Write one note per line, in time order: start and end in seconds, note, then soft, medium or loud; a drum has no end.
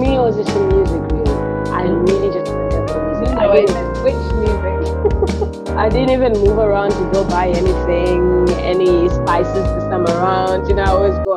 0.00 0.34 B1 loud
0.05 0.44 D#3 medium
0.05 0.45 G#3 medium
0.05 0.46 C#4 medium
0.05 0.46 F#4 medium
0.05 0.47 A#4 medium
0.05 kick medium
0.05 closed hi-hat soft
0.46 0.81 F#1 loud
0.46 1.22 D#3 loud
0.46 1.23 G#3 medium
0.46 1.23 C#4 medium
0.46 1.23 F#4 medium
0.46 0.55 A4 medium
0.46 finger snap medium
0.46 snare loud
0.46 closed hi-hat medium
0.55 1.27 A#4 loud
0.71 kick medium
0.86 1.20 G1 medium
0.86 kick medium
0.86 closed hi-hat medium
1.10 kick medium
1.25 2.27 G#1 loud
1.25 1.86 D#3 medium
1.25 1.86 G#3 medium
1.25 1.86 C#4 medium
1.25 1.87 F#4 medium
1.25 1.87 B4 loud
1.25 1.98 B4 loud
1.25 kick loud
1.25 closed hi-hat medium
1.65 closed hi-hat medium
1.89 2.43 D#3 medium
1.89 2.43 G#3 medium
1.89 2.44 C#4 medium
1.89 2.44 F#4 medium
1.89 2.45 A#4 medium
2.02 2.09 C5 medium
2.07 2.89 C#5 loud
2.07 finger snap medium
2.07 snare loud
2.07 closed hi-hat medium
2.45 2.68 G#1 medium
2.45 2.86 D#3 medium
2.45 2.86 G#3 medium
2.45 2.85 C#4 medium
2.45 2.86 F#4 medium
2.45 2.87 G#4 medium
2.45 closed hi-hat medium
2.71 2.84 G#2 loud
2.71 kick medium
2.71 closed hi-hat soft
2.85 3.54 E1 loud
2.85 3.62 G3 medium
2.85 3.63 C#4 medium
2.85 3.63 E4 medium
2.85 3.63 F#4 medium
2.85 2.95 A#4 medium
2.85 3.34 D#5 loud
2.85 closed hi-hat medium
2.95 3.67 B4 medium
3.26 kick medium
3.26 closed hi-hat soft
3.32 3.45 E5 medium
3.43 3.54 D#5 medium
3.53 3.62 C#5 medium
3.61 3.70 D#5 medium
3.65 4.01 A#1 medium
3.65 4.42 D3 medium
3.65 4.42 G3 medium
3.65 4.43 C4 medium
3.65 4.43 F4 medium
3.65 3.75 G#4 medium
3.65 4.11 C5 medium
3.65 snare medium
3.65 closed hi-hat medium
3.69 finger snap medium
3.75 4.47 A#4 medium
3.94 snare soft
4.08 4.41 D2 medium
4.08 4.95 A#4 medium
4.08 open hi-hat soft
4.30 kick medium
4.45 5.47 D#2 loud
4.45 5.60 G3 medium
4.45 5.61 A#3 medium
4.45 5.61 C#4 medium
4.45 5.61 D#4 medium
4.45 5.62 A#4 loud
4.45 kick loud
4.45 closed hi-hat medium
4.86 closed hi-hat medium
4.93 5.06 C5 medium
5.04 5.16 A#4 medium
5.11 5.23 G#4 medium
5.11 kick medium
5.22 5.28 A#4 medium
5.27 finger snap medium
5.27 snare loud
5.27 closed hi-hat medium
5.53 closed hi-hat soft
5.66 5.88 D#2 medium
5.66 6.06 G3 medium
5.66 6.06 A#3 medium
5.66 6.07 C#4 medium
5.66 6.07 D#4 medium
5.66 6.07 A#4 loud
5.66 closed hi-hat medium
5.91 6.05 D#3 medium
5.91 kick medium
5.91 closed hi-hat soft
6.08 6.74 G#1 loud
6.08 closed hi-hat medium
6.33 snare soft
6.45 6.84 D#3 medium
6.45 6.85 G#3 medium
6.45 6.86 C#4 medium
6.45 6.87 F#4 medium
6.45 6.87 A#4 medium
6.45 kick medium
6.45 closed hi-hat soft
6.86 7.30 F#1 loud
6.86 7.62 D#3 loud
6.86 7.63 G#3 medium
6.86 7.63 C#4 medium
6.86 7.63 F#4 medium
6.86 7.64 A#4 loud
6.86 snare medium
7.13 snare medium
7.28 7.61 A#1 medium
7.28 snare medium
7.53 snare medium
7.63 8.26 D#3 medium
7.63 8.84 D#3 medium
7.63 8.26 G#3 medium
7.63 8.84 C#4 medium
7.63 8.84 G#4 medium
7.63 7.71 C#5 medium
7.63 kick loud
7.67 8.67 B1 loud
7.67 8.27 C#4 medium
7.67 8.27 F#4 medium
7.67 8.27 B4 loud
7.67 8.51 B4 loud
7.67 closed hi-hat medium
8.06 closed hi-hat medium
8.29 8.83 D#3 medium
8.29 8.83 G#3 medium
8.29 8.84 C#4 medium
8.29 8.84 F#4 medium
8.29 8.37 A4 medium
8.39 8.88 A#4 medium
8.47 9.28 C#5 medium
8.47 finger snap medium
8.47 snare loud
8.47 closed hi-hat medium
8.73 closed hi-hat soft
8.85 9.08 B1 medium
8.85 9.24 D#3 medium
8.85 9.25 G#3 medium
8.85 9.25 C#4 medium
8.85 9.26 F#4 medium
8.85 9.27 B4 medium
8.85 closed hi-hat medium
9.11 9.25 B2 medium
9.11 kick medium
9.25 10.10 G#1 loud
9.25 10.02 D#3 medium
9.25 9.65 D#3 medium
9.25 10.02 G#3 medium
9.25 9.65 B3 medium
9.25 10.03 C#4 medium
9.25 9.65 F#4 medium
9.25 10.03 F#4 medium
9.25 9.35 A#4 medium
9.25 closed hi-hat medium
9.29 10.04 D#5 loud
9.35 10.07 B4 medium
9.53 snare soft
9.65 kick medium
9.65 closed hi-hat soft
10.05 10.41 A#1 loud
10.05 10.82 D3 medium
10.05 10.45 D3 medium
10.05 10.82 G3 medium
10.05 10.45 C4 medium
10.05 10.83 C4 medium
10.05 10.45 F4 medium
10.05 10.83 F4 medium
10.05 10.83 A#4 medium
10.05 10.51 C5 medium
10.05 snare loud
10.05 closed hi-hat medium
10.09 finger snap medium
10.47 10.81 D2 medium
10.47 10.90 A#4 medium
10.47 closed hi-hat medium
10.70 kick medium
10.85 11.25 D#2 loud
10.85 11.25 E3 medium
10.85 11.25 A#3 medium
10.85 11.25 C#4 medium
10.85 11.25 D#4 medium
10.85 11.25 G4 medium
10.85 11.25 G4 loud
10.85 11.25 D#5 loud
10.85 kick loud
10.85 closed hi-hat medium